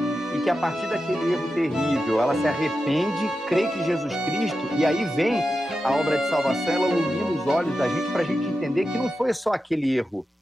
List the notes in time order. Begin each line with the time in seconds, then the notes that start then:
Already playing: B2 F#3 B3 D4 F#4 B4 D5
0.14 F#3 B3 D4 F#4
0.31 B3 D4 F#4
0.51 E3 B3 E4 G#4 B4 E5 G#5
0.71 B3 E4 G#4
0.93 E3 B3 E4 G#4
1.12 E3 B3 E4 G#4 B4 D5
1.33 E3 B3 E4 G#4
1.50 B3 E4 G#4
1.69 F#2 E3 A3 D4 E4 F#4 A4 E5
1.74 A4 E5
1.92 A3 D4 E4 A4 C#5
2.10 A3 D4 E4 A4
2.16 G4 B4
2.30 F#2 E3 A3 D4 E4 A4 C#5
2.34 A4
2.50 A3 E4 A4
2.70 A3 D4 E4 A4
2.88 A3 C#4 E4 A4 B4
2.94 A4 C#5
3.11 C#4 E4 B4
3.31 A3 C#4 B4
3.50 A3 C#4 E4 B4 C#5 E5
3.72 A3 C#4 E4 B4
3.90 C#4 E4 B4
4.05 F#3 B3 F#4 D5
4.09 B2 D4 F#4 B4 D5 F#5
4.31 D4 F#4 B4
4.50 F#3 D4 F#4 A4 B4 C#5
4.69 B2 F#3 D4 F#4 B4 D5 F#5
4.93 F#3 D4 F#4 B4
5.10 D4 F#4 B4
5.28 C#3 G#3 C#4 F4 G#4 F5 G#5
5.50 C#4 F4 G#4
5.69 G#3 C#4 F4 G#4 C5 D#5
5.88 C#3 G#3 C#4 F4 G#4 C#5
5.93 F5
6.08 G#3 C#4 F4 G#4
6.28 C#4 F4 G#4
6.45 F#3 B3 D4 F#4 D5
6.50 F#4 B4 D5 F#5
6.66 B3 D4 F#4
6.86 F#3 B3 D4 F#4 A#4
6.91 C#5
7.06 F#2 C#3 F#3 A#3 C#4 F#4 C#5 A#5
7.28 F#3 A#3 C#4 F#4
7.47 F#3 A#3 C#4 F#4 D5 F#5
7.64 B2 F#3 B3 D4 F#4 B4 D5
7.69 D5
7.87 B3 D4 F#4
8.07 F#3 B3 D4 F#4
8.28 B2 F#3 B3 D4 F#4
8.47 F#3 B3 D4 F#4
8.66 B3 D4 F#4
8.83 B2 F#3 B3 D4 F#4 D5 F#5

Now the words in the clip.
e que a partir daquele erro terrível ela se arrepende, crê que Jesus Cristo, e aí vem a obra de salvação, ela ilumina os olhos da gente para a gente entender que não foi só aquele erro,